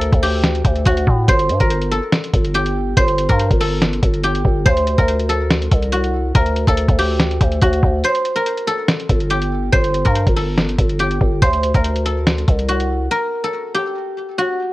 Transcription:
Already playing: D2 F#4 A4
0.01 closed hi-hat
0.12 D2, kick, closed hi-hat
0.23 G4, open hi-hat
0.44 snare, closed hi-hat
0.55 closed hi-hat
0.65 D2, kick, closed hi-hat
0.76 closed hi-hat
0.85 D2 F#4, kick, closed hi-hat
0.97 closed hi-hat
1.07 A2, kick
1.28 G1 C5, kick, closed hi-hat
1.39 closed hi-hat
1.49 G2, closed hi-hat
1.60 G1 A#4, kick, closed hi-hat
1.70 closed hi-hat
1.82 closed hi-hat
1.92 A4, closed hi-hat
2.13 snare, closed hi-hat
2.24 closed hi-hat
2.34 G1, kick, closed hi-hat
2.45 closed hi-hat
2.54 G4, closed hi-hat
2.66 closed hi-hat
2.97 G1 C5, kick, closed hi-hat
3.08 closed hi-hat
3.18 closed hi-hat
3.29 G2 A#4, kick, closed hi-hat
3.39 closed hi-hat
3.51 G1, kick, closed hi-hat
3.60 A4, open hi-hat
3.82 snare, closed hi-hat
3.93 closed hi-hat
4.03 G1, kick, closed hi-hat
4.14 closed hi-hat
4.24 G4, closed hi-hat
4.35 closed hi-hat
4.45 G1, kick
4.66 D2 C5, kick, closed hi-hat
4.77 closed hi-hat
4.87 closed hi-hat
4.98 D2 A#4, kick, closed hi-hat
5.08 closed hi-hat
5.20 closed hi-hat
5.29 A4, closed hi-hat
5.50 snare, closed hi-hat
5.62 closed hi-hat
5.72 C2, kick, closed hi-hat
5.83 closed hi-hat
5.92 F#4, closed hi-hat
6.04 closed hi-hat
6.35 D2 A#4, kick, closed hi-hat
6.46 closed hi-hat
6.56 closed hi-hat
6.67 D2 A4, kick, closed hi-hat
6.77 closed hi-hat
6.88 D2, kick, closed hi-hat
6.99 G4, open hi-hat
7.19 snare, closed hi-hat
7.31 closed hi-hat
7.40 D2, kick, closed hi-hat
7.51 closed hi-hat
7.61 D2 F#4, kick, closed hi-hat
7.73 closed hi-hat
7.83 D2, kick
8.04 C5, closed hi-hat
8.15 closed hi-hat
8.25 closed hi-hat
8.36 A#4, closed hi-hat
8.46 closed hi-hat
8.58 closed hi-hat
8.67 A4, closed hi-hat
8.88 snare, closed hi-hat
9.00 closed hi-hat
9.09 G1, kick, closed hi-hat
9.20 closed hi-hat
9.30 G4, closed hi-hat
9.42 closed hi-hat
9.73 G1 C5, kick, closed hi-hat
9.84 closed hi-hat
9.94 closed hi-hat
10.05 G2 A#4, kick, closed hi-hat
10.15 closed hi-hat
10.26 G1, kick, closed hi-hat
10.36 A4, open hi-hat
10.57 snare, closed hi-hat
10.69 closed hi-hat
10.79 G1, kick, closed hi-hat
10.89 closed hi-hat
10.99 G4, closed hi-hat
11.11 closed hi-hat
11.21 G1, kick
11.42 D2 C5, kick, closed hi-hat
11.53 closed hi-hat
11.63 closed hi-hat
11.74 D2 A#4, kick, closed hi-hat
11.84 closed hi-hat
11.96 closed hi-hat
12.05 A4, closed hi-hat
12.26 snare, closed hi-hat
12.38 closed hi-hat
12.48 C2, kick, closed hi-hat
12.59 closed hi-hat
12.68 F#4, closed hi-hat
12.80 closed hi-hat
13.11 A#4
13.44 A4
13.75 G4
14.38 F#4

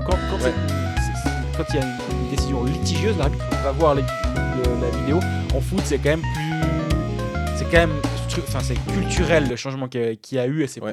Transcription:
0.01 D#5
0.08 C#2 C#3 F#3 B3 E4, kick, crash
0.14 E5
0.30 G#4
0.40 B4, ride
0.56 F#2 D#5
0.68 E5, ride
0.86 F#5
0.97 B1 G#5, kick, ride
1.15 F5
1.24 C#2 F#5, snare, ride
1.43 B4
1.53 D#5, ride
1.69 B1 G#5
1.82 F#5, ride
1.98 B4, muted fingered electric bass stroke, snare
2.07 C#2 C#3 F#3 B3 F#4, ride
2.37 C#2 C#3 F#3 B3 F#4, kick, ride
2.67 ride
2.82 F#2
2.95 B4, ride
3.23 B1, kick, ride
3.40 D#5
3.51 C#2 E5, snare, ride
3.69 G#4
3.80 B4, ride
3.95 B1 D#5
4.08 E5, ride
4.24 D#5, muted fingered electric bass stroke, kick, snare
4.35 C#2 C#3 F#3 B3 E4 F#5, ride
4.52 E5
4.63 C#2 C#3 F#3 B3 E4 D#5, kick, ride
4.82 C#5
4.93 E5, ride
5.09 F#2 F5
5.21 F#5, ride
5.50 B1, kick, ride
5.78 C#2, snare, ride
6.06 ride
6.22 B1 A#5
6.35 G#5, ride
6.50 F#5, muted fingered electric bass stroke
6.61 C#2 C#3 F#3 B3 D#4 E5, ride
6.79 D5
6.89 A#1 D#3 G#3 C#4 F4 D#5, kick, ride
7.09 G#4
7.19 C5, ride
7.34 D#2 F5
7.47 D#5, ride
7.65 C#5
7.75 G#1 C5, kick, ride
7.91 C#5
8.03 A#1, snare, ride
8.32 ride
8.48 G#1
8.60 C2, ride
8.76 kick, snare
8.87 A#1 D#3 G#3 C#4 G4, ride
9.05 G5
9.16 A#1 D#3 G#3 C#4 F4 G#5, kick, ride
9.45 ride

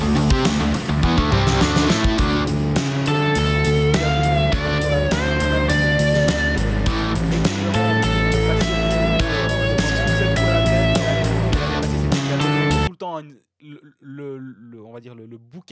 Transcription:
0.01 D2 D3 A3
0.15 D2 D3 A3, open hi-hat
0.30 C3 C4 G4, kick
0.45 D2 D3 A3, snare, open hi-hat
0.60 D2 D3 A3
0.74 muted distorted electric guitar stroke, muted overdriven electric guitar stroke, muted picked electric bass stroke, open hi-hat
0.89 D2 D3 A3
1.03 E2 E3 B3, kick
1.17 D2 D3 A3, kick
1.31 C2 C3 G3 C4, mid tom
1.47 snare
1.60 D2 D3 A3 D4, snare
1.76 snare
1.88 A2 A3 E4 A4, snare
2.04 kick
2.18 D2 D3 A3 D4, kick, closed hi-hat
2.47 D2, closed hi-hat
2.76 C#3, snare, closed hi-hat
3.06 D3 A4, closed hi-hat
3.35 D2 A4, closed hi-hat
3.65 D2, closed hi-hat
3.94 D2 F5, snare, closed hi-hat
4.23 closed hi-hat
4.39 E5
4.52 D2 D3 A3 D4 D5, kick, closed hi-hat
4.81 closed hi-hat
4.97 C#5
5.11 D2 C5, snare, closed hi-hat
5.40 D2, closed hi-hat
5.69 D2 D5, closed hi-hat
5.99 D2, closed hi-hat
6.14 snare
6.27 D2, snare, closed hi-hat
6.57 G#1, closed hi-hat
6.86 A1 A2 E3 A3, kick, closed hi-hat
7.15 A1, closed hi-hat
7.31 snare
7.45 G2, snare, closed hi-hat
7.74 A2 A4, closed hi-hat
8.02 A1 A4, closed hi-hat
8.32 A1, closed hi-hat
8.61 A1 E5, snare, closed hi-hat
8.91 closed hi-hat
9.19 A1 A2 E3 A3 C#5, kick, closed hi-hat
9.49 closed hi-hat
9.78 A1 C#5, snare, closed hi-hat
10.07 A1, closed hi-hat
10.36 A1 E5, closed hi-hat
10.65 A1, closed hi-hat
10.95 A1, snare, closed hi-hat
11.23 A1, closed hi-hat
11.53 D2 D3 A3 D4, kick, closed hi-hat
11.82 D2, closed hi-hat
12.11 C#3, snare, closed hi-hat
12.40 D3 A4, closed hi-hat
12.70 D2 A4, closed hi-hat

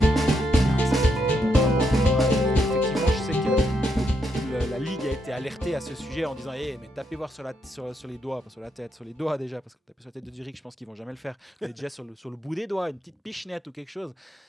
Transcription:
Already playing: D2 D3 F3 F4 F5 A5 C6
0.03 D4 A4, kick, shekere
0.16 snare
0.27 G4, muted nylon-string guitar stroke, snare, high conga, low conga, shekere
0.40 A4
0.53 C2, kick, snare, shekere
0.65 G4, low conga
0.78 F4 A4, shekere
0.91 B4, snare
1.02 A2 A4, kick, snare, shekere
1.17 B4
1.29 A4, low conga, shekere
1.42 high conga
1.54 C2 C3 E4 C5 E5 G5, kick, snare, shekere
1.67 B4, high conga
1.80 A4, snare, shekere
1.91 C2 B4, snare, high conga
2.05 C4 C5, kick, shekere
2.19 snare
2.29 G3 C5, snare, high conga, low conga, shekere
2.45 A4
2.56 A1 G4, kick, snare, shekere
2.70 C5
2.82 A4, muted nylon-string guitar stroke, shekere
2.95 B4, snare
3.06 G2 A4, kick, snare, shekere
3.20 G4
3.32 G4, low conga, shekere
3.45 C5, high conga
3.57 C2 C3 E4 G4, kick, snare, shekere
3.71 high conga
3.83 G4, snare, shekere
3.95 C2, snare, high conga
4.07 C4, muted clean electric guitar stroke, kick, shekere
4.23 snare
4.34 G3 G4, snare, high conga, low conga, shekere
4.47 A4
4.60 A1, kick, snare, shekere
4.74 G4
4.86 E4 B4, shekere
4.99 C5, snare
5.10 B2 A4, kick, snare, shekere
5.25 E5
5.36 C3 A4, low conga, shekere
5.48 high conga
5.59 D2 D3 F4 C5 F5 A5 D6, kick, snare, shekere
5.75 B4, high conga
5.86 A4, snare, shekere
5.99 D2 B4, snare, high conga
6.10 D4 C5, kick, shekere
6.25 snare
6.36 F3 C5, snare, high conga, low conga, shekere
6.49 B4
6.61 C2, muted clean electric guitar stroke, kick, snare, shekere
6.75 D5
6.87 A4, muted nylon-string guitar stroke
7.01 B4, snare
7.12 A4, muted nylon-string guitar stroke, kick, shekere
7.26 G4
7.38 A4 B4, low conga, shekere
7.51 A4, high conga
7.62 D2 D3 F4 G4, kick, snare, shekere
7.77 high conga
7.87 G4 A4, snare, shekere
8.00 D2, snare, high conga
8.13 D4 A4, kick, shekere
8.27 snare
8.38 F3 G4, snare, high conga, shekere
8.53 A4
8.63 C2, kick, snare, shekere
8.76 G4, low conga
8.88 F4 A4, shekere
9.03 B4, snare
9.14 A2 A4, kick, shekere
9.29 B4
9.40 A4, low conga, shekere
9.53 high conga

